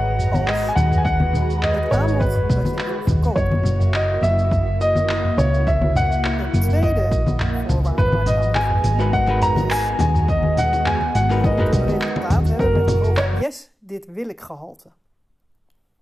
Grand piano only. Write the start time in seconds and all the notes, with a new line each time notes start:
Already playing: F#5
0.46 D#5
0.69 G#5
0.76 F#5
0.98 G#5
1.05 F#5
1.62 D#5
1.91 C#5
2.20 B4
3.36 C#5
3.94 D#5
4.23 E5
4.81 D#5
5.38 C#5
5.68 E5
5.97 F#5
6.83 D#5
7.98 B4
8.27 D#5
8.55 G#5
9.13 F#5
9.42 A#5
9.71 G#5
10.01 G#5
10.29 D#5
10.58 F#5
10.87 G#5
11.15 F#5
11.44 D#5
12.60 A#4
13.18 C#5